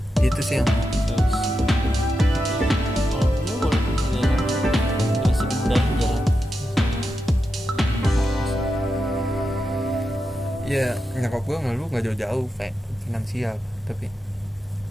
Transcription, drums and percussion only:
0.17 kick, closed hi-hat
0.32 closed hi-hat, low conga, high woodblock
0.42 open hi-hat
0.67 kick, snare, closed hi-hat
0.82 closed hi-hat
0.93 open hi-hat, high conga
1.08 closed hi-hat
1.18 kick, closed hi-hat
1.33 closed hi-hat, high conga, high woodblock
1.44 open hi-hat
1.59 closed hi-hat, high conga
1.68 kick, snare, closed hi-hat
1.94 open hi-hat
2.10 closed hi-hat
2.20 kick, closed hi-hat
2.35 closed hi-hat, low conga
2.45 open hi-hat
2.70 kick, snare, closed hi-hat
2.86 closed hi-hat
2.96 open hi-hat, high conga
3.11 closed hi-hat
3.22 kick, closed hi-hat
3.37 closed hi-hat
3.47 open hi-hat
3.62 closed hi-hat, high woodblock
3.72 kick, snare, closed hi-hat
3.98 open hi-hat, high woodblock
4.13 closed hi-hat, high conga
4.23 kick, closed hi-hat
4.38 closed hi-hat, low conga, high woodblock
4.49 open hi-hat
4.74 kick, snare, closed hi-hat
4.89 closed hi-hat
4.99 open hi-hat, high conga
5.15 closed hi-hat
5.25 kick, closed hi-hat
5.40 closed hi-hat, high conga, high woodblock
5.50 open hi-hat
5.66 closed hi-hat, high conga
5.75 kick, snare, closed hi-hat
6.01 open hi-hat
6.17 closed hi-hat
6.27 kick, closed hi-hat
6.42 closed hi-hat
6.52 open hi-hat
6.77 kick, snare, closed hi-hat
6.93 closed hi-hat
7.03 open hi-hat
7.18 closed hi-hat
7.28 kick, closed hi-hat
7.44 closed hi-hat
7.54 open hi-hat
7.69 closed hi-hat, high woodblock
7.79 kick, snare, closed hi-hat
8.05 kick, crash

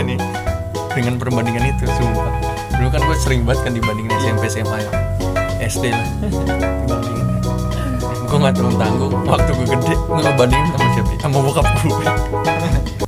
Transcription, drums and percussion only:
0.19 closed hi-hat
0.34 cross-stick, closed hi-hat
0.47 closed hi-hat
0.75 cross-stick, closed hi-hat
0.90 closed hi-hat
1.02 cross-stick, closed hi-hat
1.31 closed hi-hat
1.46 closed hi-hat
1.59 closed hi-hat
1.86 closed hi-hat
2.02 cross-stick, closed hi-hat
2.14 closed hi-hat
2.42 closed hi-hat
2.57 cross-stick, closed hi-hat
2.70 closed hi-hat
2.98 closed hi-hat
3.13 closed hi-hat
3.25 cross-stick, closed hi-hat
3.54 closed hi-hat
3.69 closed hi-hat
3.82 closed hi-hat
4.10 closed hi-hat
4.24 cross-stick, closed hi-hat
4.37 closed hi-hat
4.65 closed hi-hat
4.80 cross-stick, closed hi-hat
4.93 closed hi-hat
5.20 cross-stick, closed hi-hat
5.36 closed hi-hat
5.49 cross-stick, closed hi-hat
5.76 closed hi-hat
5.92 closed hi-hat
6.05 closed hi-hat
6.32 closed hi-hat
6.47 cross-stick, closed hi-hat
6.60 closed hi-hat
6.88 closed hi-hat
7.03 cross-stick, closed hi-hat
7.16 closed hi-hat
7.43 closed hi-hat
7.58 closed hi-hat
7.71 cross-stick, closed hi-hat
8.00 closed hi-hat
8.14 closed hi-hat
8.28 closed hi-hat
8.55 closed hi-hat
8.70 cross-stick, closed hi-hat
8.83 snare
9.11 mid tom
9.25 floor tom
9.38 kick, closed hi-hat
9.53 cross-stick
9.66 closed hi-hat
9.81 closed hi-hat
9.94 kick, closed hi-hat
10.22 cross-stick, closed hi-hat
10.38 closed hi-hat
10.50 kick, closed hi-hat
10.65 cross-stick
10.78 closed hi-hat
10.93 closed hi-hat
11.05 kick, closed hi-hat
11.20 cross-stick
11.33 closed hi-hat
11.48 closed hi-hat
11.61 kick, closed hi-hat
11.76 cross-stick
11.89 closed hi-hat
12.04 closed hi-hat
12.17 kick, closed hi-hat
12.45 cross-stick, closed hi-hat
12.59 closed hi-hat
12.72 kick, closed hi-hat
12.86 cross-stick
13.00 closed hi-hat

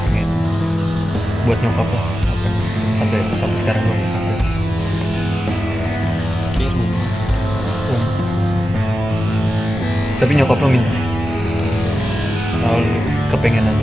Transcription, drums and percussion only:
0.07 kick, closed hi-hat
0.43 closed hi-hat
0.78 closed hi-hat
1.15 snare, closed hi-hat
1.51 closed hi-hat
1.87 closed hi-hat
2.22 kick, closed hi-hat
2.60 closed hi-hat
2.96 closed hi-hat
3.32 snare, closed hi-hat
3.68 closed hi-hat
4.03 closed hi-hat
4.40 kick, closed hi-hat
4.75 closed hi-hat
5.12 closed hi-hat
5.47 snare, closed hi-hat
5.84 closed hi-hat
6.20 closed hi-hat
6.56 kick, closed hi-hat
6.93 closed hi-hat
7.29 kick, closed hi-hat
7.66 snare
8.01 high tom
8.19 mid tom
8.37 mid tom

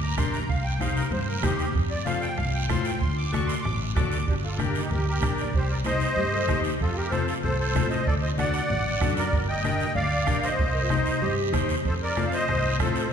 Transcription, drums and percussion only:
0.17 bombo low, bombo rim, high conga, short guiro
0.34 short guiro
0.49 bombo low, high conga, long guiro
0.80 bombo rim, high conga, short guiro
0.97 short guiro
1.11 high conga, low conga, long guiro
1.43 bombo low, bombo rim, high conga, low conga, short guiro
1.59 short guiro
1.75 bombo low, high conga, low conga, long guiro
2.06 bombo rim, high conga, short guiro
2.22 short guiro
2.38 bombo rim, high conga, low conga, long guiro
2.69 bombo low, bombo rim, high conga, short guiro
2.85 short guiro
3.01 bombo low, high conga, long guiro
3.33 bombo rim, high conga, short guiro
3.49 short guiro
3.65 bombo rim, high conga, low conga, long guiro
3.96 bombo low, bombo rim, high conga, low conga, short guiro
4.12 short guiro
4.28 bombo low, high conga, long guiro
4.59 bombo rim, high conga, short guiro
4.75 short guiro
4.91 high conga, low conga, long guiro
5.21 bombo low, bombo rim, high conga, short guiro
5.38 short guiro
5.53 bombo low, high conga, long guiro
5.84 bombo rim, high conga, short guiro
6.00 short guiro
6.16 high conga, low conga, long guiro
6.48 bombo low, bombo rim, high conga, short guiro
6.64 short guiro
6.80 bombo low, high conga, long guiro
7.12 bombo rim, high conga, short guiro
7.28 short guiro
7.43 high conga, low conga, long guiro
7.75 bombo low, bombo rim, high conga, short guiro
7.91 short guiro
8.07 bombo low, high conga, long guiro
8.38 bombo rim, high conga, short guiro
8.54 short guiro
8.70 high conga, low conga, long guiro
9.01 bombo low, bombo rim, high conga, short guiro
9.17 short guiro
9.33 bombo low, high conga, low conga, long guiro
9.64 bombo rim, high conga, short guiro
9.80 short guiro
9.95 high conga, low conga, long guiro
10.26 bombo low, bombo rim, high conga, short guiro
10.43 short guiro
10.59 bombo low, high conga, low conga, long guiro
10.90 bombo rim, high conga, short guiro
11.06 short guiro
11.22 high conga, low conga, long guiro
11.53 bombo low, bombo rim, high conga, short guiro
11.69 short guiro
11.85 bombo low, high conga, long guiro
12.16 bombo rim, high conga, short guiro
12.32 short guiro
12.48 bombo rim, high conga, low conga, long guiro
12.80 bombo low, bombo rim, high conga, short guiro
12.96 short guiro

